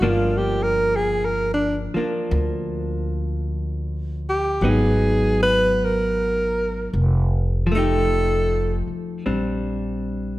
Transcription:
0.00 1.90 G1 medium
0.00 1.93 F3 medium
0.00 1.95 A#3 medium
0.00 1.96 D4 medium
0.00 0.11 F#4 loud
0.09 0.39 F4 medium
0.37 0.65 G4 medium
0.63 0.98 A#4 loud
0.96 1.27 G#4 medium
1.25 1.53 A#4 medium
1.54 1.78 D4 medium
1.94 4.62 F3 soft
1.94 4.63 A#3 soft
1.94 4.64 D4 soft
1.94 muted upright bass stroke soft
2.31 4.58 D2 loud
4.29 4.71 G4 medium
4.61 6.89 G#1 medium
4.61 6.94 F#3 medium
4.61 6.95 B3 medium
4.61 6.95 D#4 medium
4.69 5.42 G#4 medium
5.43 5.86 B4 loud
5.84 6.97 A#4 medium
6.93 8.84 F1 medium
7.67 9.25 F3 medium
7.72 9.25 A3 medium
7.72 8.86 A4 loud
7.76 9.26 D#4 medium
7.76 9.30 G4 medium
8.87 muted upright bass stroke soft
9.26 10.38 A#1 medium
9.26 10.38 G3 soft
9.26 10.38 C4 soft
9.26 10.38 D4 soft

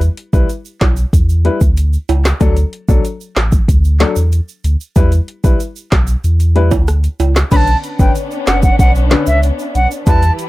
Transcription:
0.01 closed hi-hat medium
0.01 shaker medium
0.17 closed hi-hat medium
0.33 0.45 B1 medium
0.33 0.47 G3 medium
0.33 0.47 E4 medium
0.33 0.47 B4 medium
0.33 kick loud
0.33 shaker medium
0.49 closed hi-hat medium
0.49 shaker medium
0.65 shaker medium
0.81 1.06 B1 medium
0.81 kick medium
0.81 snare loud
0.81 clap loud
0.81 closed hi-hat medium
0.81 high timbale medium
0.96 shaker medium
1.13 1.49 E2 medium
1.13 kick medium
1.13 closed hi-hat medium
1.13 shaker medium
1.29 shaker medium
1.45 1.58 G3 medium
1.45 1.58 E4 medium
1.45 1.59 B4 medium
1.45 closed hi-hat medium
1.61 1.97 D2 medium
1.61 kick medium
1.61 shaker medium
1.77 closed hi-hat medium
1.77 shaker medium
1.93 shaker soft
2.09 2.33 C#2 medium
2.09 closed hi-hat medium
2.09 high timbale medium
2.09 shaker soft
2.25 snare loud
2.25 clap medium
2.25 shaker medium
2.40 2.65 D2 loud
2.40 2.54 F#3 medium
2.40 2.54 D4 medium
2.40 2.54 A4 loud
2.40 kick loud
2.40 closed hi-hat medium
2.40 shaker medium
2.57 closed hi-hat medium
2.57 shaker medium
2.73 closed hi-hat medium
2.89 3.01 B1 loud
2.89 3.02 F#3 medium
2.89 3.02 D4 medium
2.89 3.02 A4 medium
2.89 kick loud
2.89 shaker medium
3.05 closed hi-hat medium
3.05 shaker medium
3.21 shaker medium
3.36 3.61 A1 medium
3.36 snare loud
3.36 clap loud
3.36 closed hi-hat medium
3.52 kick medium
3.52 shaker medium
3.68 4.05 D2 loud
3.68 kick medium
3.68 closed hi-hat medium
3.68 shaker medium
3.85 shaker medium
4.00 4.14 F#3 medium
4.00 4.14 D4 medium
4.00 4.14 A4 medium
4.00 snare loud
4.00 clap medium
4.00 closed hi-hat medium
4.16 4.41 E2 medium
4.16 shaker medium
4.32 closed hi-hat medium
4.32 shaker medium
4.49 shaker soft
4.64 4.76 D2 medium
4.64 closed hi-hat medium
4.64 shaker medium
4.81 shaker medium
4.96 5.20 E2 loud
4.96 5.09 G3 medium
4.96 5.09 E4 medium
4.96 5.10 B4 loud
4.96 kick loud
4.96 closed hi-hat medium
4.96 shaker medium
5.12 closed hi-hat medium
5.12 shaker medium
5.28 closed hi-hat medium
5.44 5.56 B1 medium
5.44 5.57 G3 medium
5.44 5.57 E4 medium
5.44 5.58 B4 medium
5.44 kick loud
5.44 shaker medium
5.60 closed hi-hat medium
5.60 shaker medium
5.76 shaker medium
5.92 6.16 B1 medium
5.92 kick medium
5.92 snare loud
5.92 clap loud
5.92 closed hi-hat medium
6.07 shaker medium
6.24 6.74 E2 loud
6.24 closed hi-hat medium
6.24 shaker medium
6.40 closed hi-hat medium
6.40 shaker medium
6.56 6.69 G3 medium
6.56 6.69 E4 medium
6.56 6.69 B4 medium
6.56 closed hi-hat medium
6.71 7.08 D2 medium
6.71 kick loud
6.71 high timbale medium
6.71 shaker medium
6.88 cross-stick loud
6.88 closed hi-hat medium
6.88 shaker medium
7.04 closed hi-hat medium
7.04 shaker soft
7.20 7.44 C#2 loud
7.20 closed hi-hat medium
7.20 high timbale medium
7.20 shaker medium
7.36 snare loud
7.36 clap medium
7.36 shaker medium
7.51 7.76 B1 loud
7.51 7.65 D3 medium
7.51 10.04 B3 medium
7.51 10.04 C#4 medium
7.51 7.65 C#4 medium
7.51 10.04 D4 medium
7.51 7.65 B4 loud
7.51 7.57 B5 loud
7.51 kick loud
7.51 closed hi-hat medium
7.51 crash loud
7.51 shaker medium
7.56 7.77 A5 loud
7.67 closed hi-hat medium
7.67 shaker medium
7.84 closed hi-hat medium
7.84 shaker medium
7.99 8.11 G1 loud
7.99 8.13 D3 medium
7.99 8.13 C#4 medium
7.99 8.13 B4 medium
7.99 8.12 G5 medium
7.99 kick loud
7.99 shaker medium
8.15 closed hi-hat medium
8.15 shaker medium
8.31 shaker medium
8.47 8.71 F#1 medium
8.47 8.60 F#5 medium
8.47 snare loud
8.47 clap loud
8.47 closed hi-hat medium
8.47 shaker medium
8.62 8.76 F#5 medium
8.62 kick medium
8.62 shaker medium
8.79 9.15 B1 loud
8.79 8.92 F#5 loud
8.79 kick medium
8.79 closed hi-hat medium
8.79 shaker medium
8.95 shaker medium
9.11 9.24 D3 medium
9.11 9.25 C#4 medium
9.11 9.25 B4 medium
9.11 snare loud
9.11 clap loud
9.11 closed hi-hat medium
9.26 9.51 C#2 medium
9.26 9.40 E5 medium
9.26 shaker medium
9.43 closed hi-hat medium
9.43 shaker medium
9.59 shaker soft
9.75 9.87 B1 medium
9.75 9.88 F#5 medium
9.75 closed hi-hat medium
9.75 shaker medium
9.91 shaker medium
10.07 10.31 E2 loud
10.07 10.48 E3 medium
10.07 10.20 G3 medium
10.07 10.48 E4 medium
10.07 10.20 E4 medium
10.07 10.48 G4 medium
10.07 10.48 B4 medium
10.07 10.20 B4 loud
10.07 10.32 A5 loud
10.07 kick loud
10.07 closed hi-hat medium
10.07 shaker medium
10.22 closed hi-hat medium
10.22 shaker medium
10.39 closed hi-hat medium
10.39 shaker medium

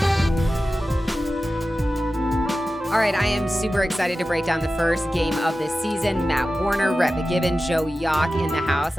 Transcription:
0.13 0.42 E3 soft
0.13 0.48 E4 soft
0.13 0.50 B4 medium
0.13 0.46 G5 soft
0.47 0.65 G4 soft
0.47 0.80 E5 medium
0.47 0.82 G5 soft
0.64 0.82 F#4 soft
0.80 1.81 E4 soft
0.80 0.85 D5 medium
0.80 1.80 B5 soft
0.88 0.99 C5 medium
1.13 1.41 D4 medium
1.13 2.11 B4 medium
1.80 2.12 D4 soft
1.80 2.12 B5 soft
2.12 2.41 C4 medium
2.12 2.75 E4 medium
2.12 2.48 A4 medium
2.12 2.75 A5 medium
2.46 2.82 D5 medium
2.78 3.14 E4 soft
2.78 2.89 C5 medium
2.78 3.13 A5 soft
2.88 3.13 D5 medium
3.12 3.41 B3 soft
3.12 3.98 F#4 soft
3.12 3.80 D#5 medium
3.12 3.97 F#5 soft
3.46 3.62 G3 medium
3.66 3.82 F#3 soft
3.83 3.90 D#3 soft
4.00 4.07 B3 soft
4.14 4.44 E3 soft
4.14 4.46 E4 soft
4.14 4.51 B4 medium
4.14 4.46 G5 soft
4.48 5.13 E4 soft
4.48 4.85 E5 medium
4.48 5.16 G5 soft
4.83 4.93 D5 medium
4.91 5.15 C5 medium
5.14 5.42 D4 medium
5.14 6.11 E4 soft
5.14 6.13 B4 medium
5.14 6.12 G#5 medium
6.11 6.40 C4 medium
6.11 6.78 E4 medium
6.11 6.46 A4 medium
6.11 6.77 A5 medium
6.45 6.80 D5 medium
6.78 7.07 B3 medium
6.78 7.15 C4 soft
6.78 7.14 D#5 medium
6.78 7.15 A5 soft
7.12 7.42 E3 soft
7.12 7.45 B3 soft
7.12 7.82 E5 medium
7.12 7.90 G5 soft
7.48 7.66 B3 soft
7.64 7.83 C4 soft
7.82 8.01 D4 soft
7.99 8.17 E4 soft
8.16 8.23 E2 medium
8.16 8.23 E4 soft
8.16 8.83 G4 medium
8.16 8.25 G4 soft
8.16 8.25 E5 soft
8.16 8.49 B5 medium
8.34 8.40 E2 soft
8.34 8.40 E4 soft
8.34 8.40 G4 soft
8.34 8.42 E5 soft
8.50 8.57 E2 medium
8.50 8.57 E4 soft
8.50 8.58 G4 soft
8.50 8.59 E5 soft
8.50 8.83 E6 medium
8.67 8.74 E2 medium
8.67 8.74 E4 soft
8.67 8.74 G4 soft
8.67 8.75 E5 soft

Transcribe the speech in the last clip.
All right, I am super excited to break down the first game of this season. Matt Warner, Rhett McGibbon, Joe Yock in the house.